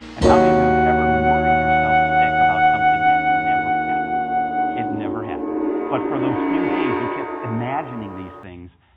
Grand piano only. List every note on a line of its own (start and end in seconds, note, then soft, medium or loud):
0.00 0.20 G#3 soft
0.00 0.22 A#3 soft
0.00 0.21 D#4 soft
0.00 0.24 F4 soft
0.00 0.26 A#4 soft
0.22 4.98 D#2 soft
0.22 4.99 D#3 soft
0.22 4.99 D#4 soft
0.22 5.00 F#4 soft
0.22 5.01 C#5 soft